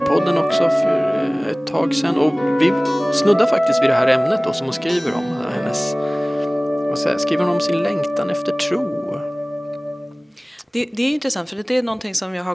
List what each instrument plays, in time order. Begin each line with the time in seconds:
Already playing: steel-string acoustic guitar D2 D3, flugelhorn C#5
0.17 steel-string acoustic guitar F#4, flugelhorn D5
0.49 steel-string acoustic guitar D3 C#4, flugelhorn E5
0.82 steel-string acoustic guitar F#4
1.13 steel-string acoustic guitar C#4
1.43 steel-string acoustic guitar D2
1.75 steel-string acoustic guitar C#4
2.07 steel-string acoustic guitar F#4
2.36 steel-string acoustic guitar D3 C#4, flugelhorn B4
2.69 steel-string acoustic guitar E4
2.85 steel-string acoustic guitar F#4
3.00 steel-string acoustic guitar C#4, flugelhorn D5
3.32 steel-string acoustic guitar E2, flugelhorn E5
3.69 steel-string acoustic guitar B3
4.02 steel-string acoustic guitar G4
4.35 steel-string acoustic guitar E3 B3
4.70 steel-string acoustic guitar E4
4.89 steel-string acoustic guitar G4
5.07 steel-string acoustic guitar B3
5.43 steel-string acoustic guitar D2, flugelhorn D5
5.49 steel-string acoustic guitar D3
5.54 steel-string acoustic guitar A3
5.64 steel-string acoustic guitar F#4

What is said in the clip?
podden också för ett tag sedan. Och vi snuddar faktiskt vid det här ämnet då som hon skriver om. Hennes, vad ska jag säga, skriver hon om sin längtan efter tro? Det, det är intressant, för det är någonting som jag har